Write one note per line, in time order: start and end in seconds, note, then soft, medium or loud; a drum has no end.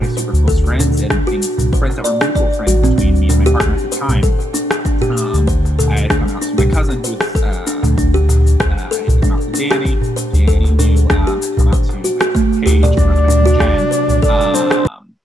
0.02 darbuka dum medium
0.02 shaker soft
0.17 0.33 C5 medium
0.17 shaker medium
0.33 1.06 D2 loud
0.33 darbuka ka soft
0.33 shaker soft
0.48 0.64 A4 medium
0.48 kick medium
0.48 shaker soft
0.64 darbuka ka soft
0.64 shaker soft
0.79 0.89 D4 medium
0.79 darbuka tek medium
0.79 darbuka dum medium
0.79 shaker medium
0.97 shaker soft
1.10 1.24 D2 medium
1.10 1.26 D4 medium
1.10 kick loud
1.10 cross-stick medium
1.10 shaker soft
1.27 1.41 F#4 medium
1.27 shaker soft
1.42 shaker medium
1.58 1.70 C2 medium
1.58 darbuka dum medium
1.58 shaker soft
1.73 1.89 C5 medium
1.73 kick loud
1.73 shaker soft
1.90 darbuka tek medium
1.90 shaker soft
2.04 2.19 D5 medium
2.04 shaker medium
2.21 2.35 D4 medium
2.21 cross-stick medium
2.21 shaker soft
2.35 2.51 D5 medium
2.35 kick loud
2.35 shaker soft
2.53 shaker soft
2.67 2.93 A1 loud
2.67 2.76 F#4 medium
2.67 darbuka ka medium
2.67 darbuka tek soft
2.67 shaker medium
2.83 2.92 C4 medium
2.83 darbuka tek medium
2.83 darbuka dum medium
2.83 shaker soft
2.98 3.56 D2 loud
2.98 3.07 D4 medium
2.98 kick medium
2.98 shaker soft
3.16 shaker soft
3.29 3.45 D4 medium
3.29 darbuka tek medium
3.29 darbuka dum medium
3.29 shaker medium
3.46 3.60 G4 loud
3.46 shaker soft
3.60 3.74 D2 medium
3.60 kick medium
3.60 cross-stick medium
3.60 shaker soft
3.78 shaker soft
3.92 4.08 C5 medium
3.92 shaker medium
4.08 4.20 C2 medium
4.08 darbuka dum medium
4.08 shaker soft
4.23 4.39 A4 medium
4.23 kick loud
4.23 shaker soft
4.39 darbuka ka soft
4.39 shaker soft
4.53 4.64 D4 medium
4.53 darbuka ka medium
4.53 shaker medium
4.71 cross-stick medium
4.71 darbuka tek medium
4.71 shaker soft
4.85 5.01 D4 medium
4.85 kick medium
4.85 shaker soft
5.01 5.16 G4 loud
5.01 darbuka dum medium
5.01 shaker soft
5.17 shaker medium
5.33 6.06 D2 loud
5.33 darbuka ka soft
5.33 shaker soft
5.47 5.64 C5 medium
5.47 kick medium
5.47 shaker soft
5.65 darbuka ka medium
5.65 shaker soft
5.79 5.95 A4 medium
5.79 darbuka tek medium
5.79 darbuka dum medium
5.79 shaker medium
5.97 shaker soft
6.10 6.24 D2 medium
6.10 6.20 D4 medium
6.10 kick medium
6.10 cross-stick medium
6.10 shaker soft
6.28 shaker soft
6.41 6.58 D4 medium
6.41 shaker medium
6.58 6.70 C2 loud
6.58 6.72 G4 medium
6.58 darbuka dum medium
6.58 shaker soft
6.73 kick loud
6.73 shaker soft
6.89 darbuka tek medium
6.89 shaker soft
7.04 7.20 C5 medium
7.04 shaker medium
7.21 cross-stick medium
7.21 shaker soft
7.35 7.51 A4 medium
7.35 kick loud
7.35 shaker soft
7.53 shaker soft
7.67 7.76 D4 medium
7.67 darbuka ka medium
7.67 darbuka tek soft
7.67 shaker medium
7.83 7.95 D2 medium
7.83 darbuka tek medium
7.83 darbuka dum medium
7.83 shaker soft
7.98 8.56 D2 loud
7.98 8.14 D4 medium
7.98 kick medium
7.98 shaker soft
8.14 8.28 G4 medium
8.14 shaker soft
8.29 darbuka tek medium
8.29 darbuka dum medium
8.29 shaker medium
8.47 shaker soft
8.60 8.74 D2 medium
8.60 8.76 C5 medium
8.60 kick loud
8.60 cross-stick medium
8.60 shaker soft
8.78 shaker soft
8.91 9.07 A4 medium
8.91 shaker medium
9.08 9.20 C2 medium
9.08 darbuka dum medium
9.08 shaker soft
9.22 9.32 D4 medium
9.22 kick medium
9.22 shaker soft
9.39 darbuka ka soft
9.39 shaker soft
9.54 9.70 D4 medium
9.54 darbuka ka medium
9.54 shaker medium
9.71 9.84 G4 loud
9.71 cross-stick medium
9.71 darbuka tek medium
9.71 shaker soft
9.85 kick loud
9.85 shaker soft
10.01 darbuka dum medium
10.01 shaker soft
10.16 10.32 C5 medium
10.16 shaker medium
10.33 11.06 D2 loud
10.33 darbuka ka soft
10.33 shaker soft
10.48 10.64 A4 medium
10.48 kick medium
10.48 shaker soft
10.64 darbuka ka medium
10.64 shaker soft
10.79 10.89 D4 medium
10.79 darbuka tek medium
10.79 darbuka dum medium
10.79 shaker medium
10.97 shaker soft
11.10 11.24 D2 medium
11.10 11.26 D4 medium
11.10 kick medium
11.10 cross-stick medium
11.10 shaker soft
11.27 11.41 G4 medium
11.27 shaker soft
11.42 shaker medium
11.57 11.70 C2 loud
11.57 darbuka dum medium
11.57 shaker soft
11.73 11.89 C5 medium
11.73 kick medium
11.73 shaker soft
11.89 darbuka tek medium
11.89 shaker soft
12.04 12.14 F#4 medium
12.04 shaker medium
12.21 12.34 F#4 loud
12.21 cross-stick medium
12.21 shaker soft
12.35 12.50 A3 medium
12.35 kick loud
12.35 shaker soft
12.52 darbuka tek soft
12.52 shaker soft
12.66 12.92 D2 medium
12.66 12.76 G4 medium
12.66 darbuka ka medium
12.66 darbuka tek soft
12.66 shaker medium
12.83 12.97 D5 medium
12.83 darbuka tek medium
12.83 darbuka dum medium
12.83 shaker soft
12.97 13.56 D2 medium
12.97 14.87 C3 medium
12.97 14.87 F#3 medium
12.97 13.07 D4 medium
12.97 14.87 D4 medium
12.97 14.19 D5 loud
12.97 kick medium
12.97 shaker soft
13.16 shaker soft
13.28 13.45 D4 medium
13.28 darbuka tek medium
13.28 darbuka dum medium
13.28 shaker medium
13.46 13.59 F#4 loud
13.46 shaker soft
13.60 13.74 D2 medium
13.60 kick medium
13.60 cross-stick medium
13.60 shaker soft
13.78 shaker soft
13.91 14.07 C5 medium
13.91 shaker medium
14.08 14.20 C2 medium
14.08 darbuka dum medium
14.08 shaker soft
14.22 14.39 A4 medium
14.22 14.56 D5 loud
14.22 kick loud
14.22 shaker soft
14.39 darbuka ka medium
14.39 shaker soft
14.54 14.64 D4 medium
14.54 14.87 C5 medium
14.54 darbuka ka medium
14.54 shaker medium
14.70 cross-stick medium
14.70 darbuka tek medium
14.70 shaker soft